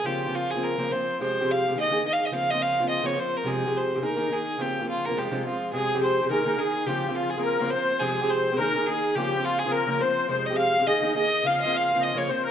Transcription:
X:1
M:4/4
L:1/16
Q:"Swing" 1/4=211
K:Bbdor
V:1 name="Fiddle"
G4 F2 A2 B4 c4 | c4 f4 e4 (3e2 f2 e2 | f2 e2 f4 e2 d2 c2 B2 | A4 c4 B4 A4 |
G4 F2 B2 G4 F4 | A4 c4 B4 A4 | G4 F2 A2 B4 c4 | A4 c4 B4 A4 |
G4 F2 A2 B4 c4 | c2 e2 f4 e4 e4 | f2 e2 f4 e2 d2 c2 B2 |]
V:2 name="Accordion"
z16 | z16 | z16 | z16 |
z16 | A4 c4 B4 A4 | G4 F2 A2 B4 c4 | A4 c4 B4 A4 |
G4 F2 A2 B4 c4 | c2 e2 f4 e4 e4 | f4 f4 e2 d2 c2 B2 |]
V:3 name="Steel-string acoustic guitar"
[D,F,B,CF]3 [D,F,B,CF]4 [D,F,B,CF]3 [D,F,B,CF]2 [F,B,CF]4 | [F,,C,F,A,CG]3 [F,,C,F,A,CG]4 [F,,C,F,A,CG] [E,B,EA]2 [E,B,EA]2 [E,B,EA]4 | [D,F,B,CF]3 [D,F,B,CF]4 [D,F,B,CF]3 [D,F,B,CF]2 [F,B,CF]4 | [F,,C,F,A,CG]3 [F,,C,F,A,CG]4 [F,,C,F,A,CG] [E,B,EA]2 [E,B,EA]2 [E,B,EA]4 |
[D,F,B,CF]3 [D,F,B,CF]4 [D,F,B,CF] [F,,C,F,A,CF]2 [F,,C,F,A,CF]2 [F,A,CF]4 | [F,,C,F,A,CG]3 [F,,C,F,A,CG]4 [F,,C,F,A,CG] [E,B,EA]2 [E,B,EA]2 [E,B,EA]4 | [D,F,B,CF]3 [D,F,B,CF]4 [D,F,B,CF]3 [D,F,B,CF]2 [F,B,CF]4 | [F,,C,F,A,CG]3 [F,,C,F,A,CG]4 [F,,C,F,A,CG] [E,B,EA]2 [E,B,EA]2 [E,B,EA]4 |
[D,F,B,CF]3 [D,F,B,CF]4 [D,F,B,CF]3 [D,F,B,CF]2 [F,B,CF]4 | [F,,C,F,A,CG]3 [F,,C,F,A,CG]4 [F,,C,F,A,CG] [E,B,EA]2 [E,B,EA]2 [E,B,EA]4 | [D,F,B,CF]3 [D,F,B,CF]4 [D,F,B,CF]3 [D,F,B,CF]2 [F,B,CF]4 |]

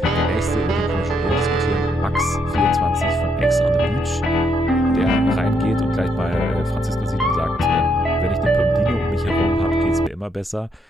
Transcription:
X:1
M:12/8
L:1/16
Q:3/8=48
K:Ephr
V:1 name="Clean electric guitar"
z8 z2 d'2 ^g2 e2 d2 ^G2 E2 C2- | C6 z4 d'2 ^g2 e2 d2 ^G2 E2 E2 |]
V:2 name="Clean electric guitar"
[E,B,D^G]2 z4 [B,DG]2 z4 [E,B,DG]2 [B,DG]2 z2 [B,DG]2 [E,B,DG]2 z2 | [A,,G,CE]2 z4 [G,CE]2 z4 [E,B,D^G]2 [B,DG]2 z2 [B,DG]2 [E,B,DG]2 z2 |]
V:3 name="Tonewheel organ"
[E,D^G]24 | [G,CA]12 [E,D^G]12 |]
V:4 name="Tenor saxophone" clef=bass
^G, E, D, G, E, D, D,3 z12 z3 | z24 |]
V:5 name="Fretless electric bass" clef=bass
E,,,6 E,,,6 E,,,4 B,,,2 E,,,6 | A,,,6 A,,,6 E,,,4 B,,,2 E,,,6 |]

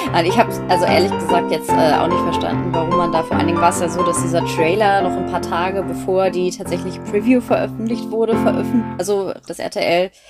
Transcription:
X:1
M:2/4
L:1/16
Q:"Swing 16ths" 1/4=73
K:F
V:1 name="Upright piano"
[cc'] [Bb]2 [Aa] [Gg] [Bb] [Bb]2 | [Aa] [Bb] [cc'] [Aa]2 [Bb] [cc'] [=B=b]- | [=B=b] [dd']2 [cc']2 [_B_b] [Aa] [Gg] | [Ff]8- |
[Ff]4 z4 | [F,,C,A,CFA]2 z6 |]
V:2 name="Upright piano" clef=bass
[C,,C,]2 [G,CE]2 [G,,,G,,]2 [G,CE]2 | [F,,,F,,]2 [A,CF]2 [C,,C,]2 [A,CF]2 | [G,,,G,,]2 [G,=B,F]2 [C,,C,]2 [G,_B,E]2 | [F,,,F,,]2 [F,A,C]2 [C,,C,]2 [F,A,C]2 |
[F,,,F,,]2 [F,A,C]2 [C,,C,]2 [F,A,C]2 | z8 |]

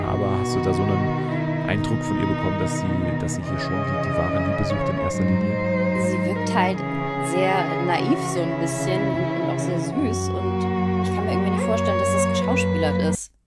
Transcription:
X:1
M:4/4
L:1/8
Q:1/4=73
K:C#dor
V:1 name="Cello"
F3 E D4 | d3 c ^B3 A | G3 F E4 | [K:F#] F4 c2 B2 |]
V:2 name="Cello"
z D2 D2 D2 D | C C2 C D D2 D | C C2 C2 C2 C | [K:F#] z A,2 A,2 A,2 A, |]
V:3 name="Cello" clef=bass
z D,2 D,2 D,2 D, | E, E,2 E, F, F,2 F, | E, E,2 E,2 E,2 E, | [K:F#] z F,2 F,2 F,2 F, |]
V:4 name="Cello" clef=bass
B,,2 B,,2 B,,2 B,,2 | C,2 C,2 G,,2 G,,2 | C,2 C,2 C,2 C,2 | [K:F#] F,,2 F,,2 F,,2 F,,2 |]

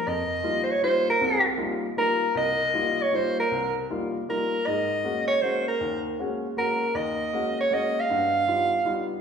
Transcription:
X:1
M:3/4
L:1/16
Q:"Swing" 1/4=157
K:Abmix
V:1 name="Soprano saxophone"
e4- e3/2 c/2 d2 c2 B2- | B2 z6 B4 | e6 d2 c2 B2- | B2 z6 B4 |
e6 d2 c2 B2- | B2 z6 B4 | e6 d2 e2 f2- | f8- f2 z2 |]
V:2 name="Grand piano"
F,,4 [=G,B,EF]2 z2 [G,B,EF]2 z2 | [C,,C,]4 [=G,B,EF]2 z2 [G,B,EF]2 z2 | C,,4 [=G,B,EF]2 z2 [G,B,EF]2 z2 | C,,4 [=G,B,EF]2 z2 [G,B,EF]2 z2 |
[A,,A,]4 [A,B,DG]2 z2 [A,B,DG]2 z2 | E,,4 [A,B,DG]2 z2 [A,B,DG]2 z2 | E,,4 [A,B,DG]2 z2 [A,B,DG]2 z2 | [=G,,=B,]4 [=G,B,^DF]2 z2 [G,B,DF]2 z2 |]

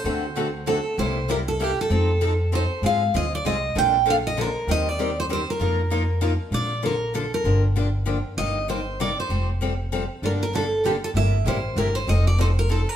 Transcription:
X:1
M:3/4
L:1/8
Q:"Swing" 1/4=195
K:Bb
V:1 name="Steel-string acoustic guitar"
c4 A2 | c2 B A G A- | A4 c2 | f2 e d e2 |
g2 f e B2 | e d2 c c B- | B4 z2 | d2 B2 A B- |
B z4 z | e2 c2 d c- | c z4 z | B B A2 G A |
=e2 c2 B c | e d c B A B |]
V:2 name="Steel-string acoustic guitar"
[D,A,C^FA] z [D,A,CFA] z [D,A,CFA] z | [C,G,B,=EG] z [C,G,B,EG] z [C,G,B,EG] z | [F,CEA] z [F,CEA] z [F,CEA] z | [_A,CF_A] z [A,CFA] z [A,CFA] z |
[D,F,B,DA] z [D,F,B,DA] z [D,F,B,DA] z | [E,G,CGB] z [E,G,CGB] z [E,G,CGB] z | [F,B,EFB] z [F,B,EFB] z [F,B,EFB] z | [D,F,B,DA] z [D,F,B,DA] z [D,F,B,DA] z |
[D,F,B,DG] z [D,F,B,DG] z [D,F,B,DG] z | [C,G,B,EG] z [C,G,B,EG] z [C,G,B,EG] z | [F,G,CGA] z [F,G,CGA] z [F,G,CGA] z | [D,G,B,DA] z [D,G,B,DA] z [D,G,B,DA] z |
[C,G,B,=EG] z [C,G,B,EG] z [C,G,B,EG] z | [F,CEA] z [F,CEA] z [F,CEA] z |]
V:3 name="Steel-string acoustic guitar"
[D,A,C^FA] z [D,A,CFA] z [D,A,CFA] z | [C,G,B,=EG] z [C,G,B,EG] z [C,G,B,EG] z | [F,CEA] z [F,CEA] z [F,CEA] z | [_A,CF_A] z [A,CFA] z [A,CFA] z |
[D,F,B,DA] z [D,F,B,DA] z [D,F,B,DA] z | [E,G,CGc] z [E,G,CGc] z [E,G,CGc] z | [F,B,EFB] z [F,B,EFB] z [F,B,EFB] z | z6 |
z6 | z6 | z6 | [D,G,B,DA] z [D,G,B,DA] z [D,G,B,DA] z |
[C,G,B,=EG] z [C,G,B,EG] z [C,G,B,EG] z | [F,CEA] z [F,CEA] z [F,CEA] z |]
V:4 name="Upright bass" clef=bass
D,,6 | C,,6 | F,,6 | _A,,2 D,,2 C,,2 |
B,,,6 | E,,6 | F,,6 | B,,,6 |
G,,,6 | G,,,6 | F,,,6 | G,,,6 |
G,,,2 A,,,2 G,,,2 | F,,,6 |]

